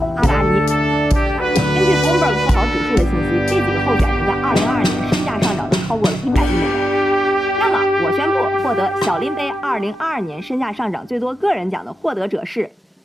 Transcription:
0.00 0.20 E2 soft
0.00 0.19 E3 medium
0.00 0.25 B3 medium
0.00 0.25 E4 medium
0.00 0.25 G4 medium
0.00 0.02 E5 medium
0.00 0.43 E5 medium
0.00 0.25 G5 medium
0.22 1.53 D2 medium
0.22 1.53 D3 medium
0.22 1.22 A3 medium
0.22 1.23 D4 medium
0.22 1.37 D4 medium
0.22 1.24 G4 medium
0.22 0.31 C5 medium
0.22 kick medium
0.22 closed hi-hat medium
0.26 0.65 A4 medium
0.32 1.27 D5 medium
0.67 1.09 A4 medium
0.67 closed hi-hat soft
1.10 1.35 G4 medium
1.10 kick medium
1.10 closed hi-hat soft
1.38 2.71 D4 medium
1.38 2.71 F#4 medium
1.38 2.51 B4 loud
1.55 2.93 D2 medium
1.55 2.93 D3 medium
1.55 2.61 A3 medium
1.55 2.61 D4 medium
1.55 1.64 E4 soft
1.55 2.63 D5 medium
1.55 snare medium
1.55 closed hi-hat medium
1.64 2.65 F#4 medium
2.03 closed hi-hat soft
2.49 2.99 A4 medium
2.49 kick medium
2.49 closed hi-hat soft
2.95 6.31 G1 soft
2.95 6.31 G2 medium
2.95 4.12 B3 medium
2.95 4.13 D4 medium
2.95 4.13 G4 medium
2.95 4.14 D5 medium
2.95 kick medium
2.95 closed hi-hat medium
3.00 5.69 B3 medium
3.00 5.69 D4 medium
3.00 5.69 G4 medium
3.47 closed hi-hat soft
3.99 kick medium
3.99 closed hi-hat soft
4.51 5.86 B3 medium
4.51 5.87 D4 medium
4.51 5.88 G4 medium
4.51 4.63 D#5 medium
4.55 snare soft
4.62 5.92 E5 medium
4.84 snare soft
5.12 snare medium
5.42 snare medium
5.72 snare medium
6.04 snare medium
6.27 9.76 B3 medium
6.32 9.83 G2 medium
6.32 9.81 D4 medium
6.32 9.84 G4 medium
6.32 kick medium
6.36 9.86 G4 medium
6.36 crash medium
6.41 9.90 D5 medium
9.02 cross-stick soft

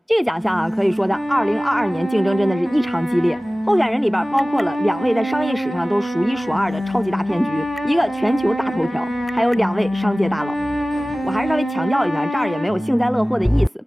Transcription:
0.34 1.13 A3 soft
1.12 1.90 D4 soft
1.89 2.67 C4 soft
2.66 3.43 B3 soft
3.43 4.22 A3 soft
4.21 4.98 D4 soft
4.98 5.77 C4 medium
5.76 6.54 B3 medium
6.53 7.30 G3 medium
7.29 8.05 D4 medium
8.06 8.84 C4 medium
8.83 9.59 B3 medium
9.59 10.38 G3 medium
10.37 11.15 D4 medium
11.14 11.93 C4 medium
11.92 12.69 D4 medium
12.71 13.49 A2 soft
13.45 13.67 A1 medium
13.45 13.67 D3 medium

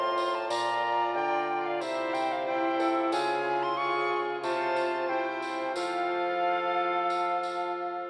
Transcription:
0.00 0.49 A2 medium
0.00 0.49 F4 medium
0.00 0.52 C5 medium
0.00 0.36 C6 loud
0.18 tambourine medium
0.35 0.49 A5 loud
0.50 1.18 A#2 medium
0.50 1.83 F4 medium
0.50 1.82 D5 medium
0.50 1.14 A#5 loud
0.50 tambourine medium
1.15 1.81 D3 medium
1.15 1.68 G5 loud
1.66 1.81 F5 medium
1.81 3.10 C3 medium
1.81 2.47 E4 medium
1.81 2.46 C5 medium
1.81 2.15 E5 loud
1.81 tambourine medium
2.14 2.33 G5 loud
2.14 tambourine medium
2.32 2.46 F5 loud
2.47 3.14 E4 medium
2.47 2.81 C5 medium
2.47 3.11 G5 loud
2.80 3.14 A4 medium
2.80 tambourine medium
3.12 4.14 C#3 loud
3.12 3.77 F4 medium
3.12 3.78 G#4 medium
3.12 3.64 G#5 loud
3.12 tambourine medium
3.63 3.79 C6 loud
3.77 4.42 F4 medium
3.77 4.42 G#4 medium
3.77 4.20 C#6 loud
4.44 5.05 C3 medium
4.44 5.11 F4 medium
4.44 5.08 C5 medium
4.44 5.11 A5 loud
4.44 tambourine medium
4.76 tambourine soft
5.09 5.75 C3 medium
5.09 5.76 E4 medium
5.09 5.78 C5 medium
5.09 5.75 G5 loud
5.42 tambourine soft
5.76 8.07 F3 medium
5.76 8.10 F4 medium
5.76 8.10 A4 medium
5.76 7.72 F5 loud
5.76 tambourine medium
7.10 tambourine medium
7.43 tambourine medium

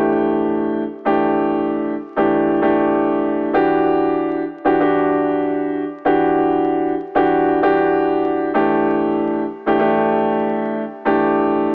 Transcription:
0.00 0.81 E3 medium
0.00 0.81 A3 medium
0.00 0.81 D4 medium
0.00 0.82 G4 loud
1.05 1.92 E3 medium
1.05 1.92 A3 medium
1.05 1.93 D4 medium
1.05 1.93 G4 loud
2.16 2.58 E3 loud
2.16 2.59 A3 medium
2.16 2.59 D4 medium
2.16 2.59 G4 loud
2.62 3.48 E3 medium
2.62 3.49 A3 medium
2.62 3.49 D4 medium
2.62 3.49 G4 loud
3.53 4.41 E3 medium
3.53 4.41 D4 medium
3.53 4.42 F#4 medium
3.53 4.42 G4 loud
4.65 4.78 E3 medium
4.65 4.79 D4 medium
4.65 4.79 F#4 medium
4.65 4.80 G4 loud
4.80 5.81 E3 medium
4.80 5.82 D4 medium
4.80 5.82 F#4 medium
4.80 5.82 G4 loud
6.05 6.92 E3 medium
6.05 6.92 D4 medium
6.05 6.92 F#4 medium
6.05 6.93 G4 loud
7.15 7.58 E3 medium
7.15 7.58 D4 medium
7.15 7.58 F#4 medium
7.15 7.58 G4 loud
7.62 8.49 E3 medium
7.62 8.49 D4 medium
7.62 8.49 F#4 medium
7.62 8.49 G4 loud
8.54 9.42 E3 medium
8.54 9.42 A3 medium
8.54 9.42 D4 medium
8.54 9.42 G4 loud
9.66 9.78 E3 medium
9.66 9.78 A3 medium
9.66 9.78 D4 medium
9.66 9.79 G4 loud
9.79 10.81 E3 medium
9.79 10.81 A3 medium
9.79 10.81 D4 medium
9.79 10.82 G4 loud
11.05 11.74 E3 medium
11.05 11.74 A3 medium
11.05 11.74 D4 medium
11.05 11.74 G4 loud

